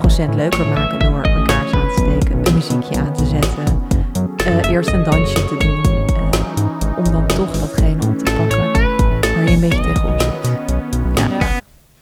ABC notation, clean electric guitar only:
X:1
M:4/4
L:1/8
Q:1/4=124
K:Bmix
V:1 name="Clean electric guitar"
z2 c e e d c B- | B z6 z | z2 A e d c2 c- | c2 z6 |
z2 A c B2 A c | d6- d B, |]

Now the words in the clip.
leuker maken door een kaars aan te steken, een muziekje aan te zetten, eh, eerst een dansje te doen, eh, om dan toch datgene op te pakken waar je een beetje tegenop ziet. Ja. Ja.